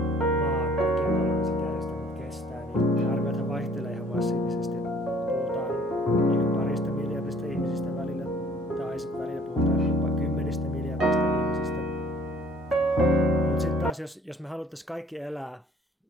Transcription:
Already playing: D#2 D#3 F#3 C#4 F#4 C5
0.21 A#4
0.78 F#4 A#4 C#5
1.05 F#3 A#3 D#4
2.74 A#2 F3 G#3 C#4
4.14 F3 A#3
4.85 F5
5.06 C#5
5.28 C5
5.49 A#4
5.70 G#4
5.91 F4
6.06 A#2
6.10 F3 G#3
6.18 C#4
7.55 F3 C4
8.26 A#4
8.70 G#4
9.13 F4
9.56 D#2 D#3 F#3 C#4
10.99 F#3 A#3 D#4 F#4 A#4 D#5
12.71 C#5
12.97 D#2 D#3 F#3 F#4 C5
13.02 C#4
13.85 A#4

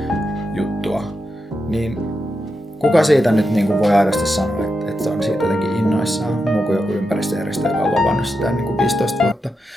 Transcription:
Already playing: D#1 D#2 D#3 A#3 C#4 G5
0.10 G#1 G#2 G#5
0.58 D#3 G#3 C4
1.51 D#1 D#2
1.96 D#3 G#3 C4
2.84 G#2 F5
3.29 D#3 G#3 D#4
3.70 D#3 G#3 D#4 D#5
4.12 D#2 C5
4.58 D#3 G#3 D#4
5.00 D#3 G#3 D#4
5.19 C#5
5.29 C5
5.40 G2 A#4
5.85 D#3 A#3 D#4
6.28 D#3 A#3 D#4
6.47 D#5
6.70 G#2
7.11 D#3 G#3 C4
7.56 D#3 G#3 C4
7.65 F5
7.74 G5
7.85 G#5
7.96 C#2 A#5
8.39 C#3 G#3 A#3
8.79 C#3 G#3 A#3 G#5
9.20 G#2 F5

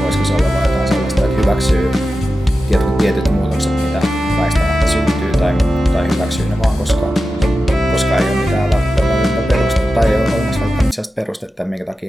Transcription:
Already playing: C3 G3 C4 D4 E4 G4 C5
0.13 G1, hi-hat pedal, open hi-hat
0.39 C2 E4, kick, hi-hat pedal, open hi-hat
0.65 G3 C4 E4 G4 C5, kick, clap, hi-hat pedal, open hi-hat
0.91 D4, snare, clap, hi-hat pedal, open hi-hat
1.17 B1 G3 C4 E4 G4 C5, kick, snare, hi-hat pedal, open hi-hat
1.43 C2 C3 G3 C4 E4 G4 C5, kick, hi-hat pedal, open hi-hat
1.69 kick, hi-hat pedal, open hi-hat
1.94 snare, clap, hi-hat pedal, open hi-hat
2.21 G1, hi-hat pedal, open hi-hat
2.47 C2, kick, hi-hat pedal, open hi-hat
2.73 G3 C4 E4 G4 A4, kick, clap, hi-hat pedal, open hi-hat
2.99 snare, clap, hi-hat pedal, open hi-hat
3.25 D2 D3 A3 D4 F4 A4 D5, kick, hi-hat pedal, open hi-hat
3.51 C4, hi-hat pedal, open hi-hat
3.77 hi-hat pedal, open hi-hat
4.02 D4, snare, clap, hi-hat pedal, open hi-hat
4.30 A1, hi-hat pedal, open hi-hat
4.55 D2 E4, kick, hi-hat pedal, open hi-hat
4.81 A3 D4 F4 A4 D5, kick, clap, hi-hat pedal, open hi-hat
5.07 D4, snare, clap, hi-hat pedal, open hi-hat
5.33 C2 D3 A3 C4 D4 F4 A4 D5, kick, hi-hat pedal, open hi-hat
5.59 D2 A3 D4 F4 A4 D5, kick, hi-hat pedal, open hi-hat
5.85 kick, hi-hat pedal, open hi-hat
6.11 snare, clap, hi-hat pedal, open hi-hat
6.38 A1, hi-hat pedal, open hi-hat
6.64 D2, kick, hi-hat pedal, open hi-hat
6.89 A3 D4 E4 A4 D5, kick, clap, hi-hat pedal, open hi-hat
6.96 F4
7.16 snare, clap, hi-hat pedal, open hi-hat
7.42 B1 A3 D4 F4 A4 D5, kick, snare, hi-hat pedal, open hi-hat
7.68 C2 C3 G3 C4 E4 G4 C5, kick, hi-hat pedal, open hi-hat
7.94 hi-hat pedal, open hi-hat
8.19 G4, snare, clap, hi-hat pedal, open hi-hat
8.46 G1 F4, hi-hat pedal, open hi-hat
8.72 C2 E4, kick, hi-hat pedal, open hi-hat
8.98 G3 C4 E4 G4 C5, kick, clap, hi-hat pedal, open hi-hat
9.24 snare, clap, hi-hat pedal, open hi-hat
9.49 B1 G3 C4 E4 G4 C5, kick, snare, hi-hat pedal, open hi-hat
9.76 C2 C3 G3 C4 E4 G4 C5, kick, hi-hat pedal, open hi-hat
10.02 E4, kick, hi-hat pedal, open hi-hat
10.27 snare, clap, hi-hat pedal, open hi-hat
10.54 G1 D4, hi-hat pedal, open hi-hat
10.67 open hi-hat
10.80 C2 C4, kick, hi-hat pedal, open hi-hat

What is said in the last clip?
voisiko se olla vain jotain sellaista, että hyväksyy jotkut tietyt muutokset, mitä väistämättä syntyy, tai, tai hyväksyy ne vaan, koska, koska ei ole mitään välttämätöntä perustetta, tai ei ole olemassa välttämättä sellaista perustetta, minkä takia